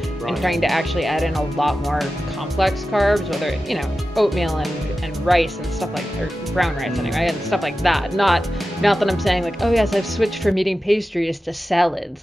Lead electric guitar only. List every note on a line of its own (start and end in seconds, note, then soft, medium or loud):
0.04 0.69 G#4 loud
0.70 1.21 G#4 loud
1.21 1.38 F#4 loud
1.36 2.67 E4 loud
2.68 3.95 F#4 loud
3.99 4.32 G#4 loud
4.33 5.31 B4 loud
5.31 5.93 A4 loud
5.97 6.30 A4 loud
6.30 6.64 B4 loud
6.63 7.99 C#5 loud
7.95 9.88 B4 loud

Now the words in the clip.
right. and trying to actually add in a lot more complex carbs, whether you know oatmeal and and rice and stuff like or brown rice mm. anyway and stuff like that. Not not that I'm saying like oh yes I've switched from eating pastries to salads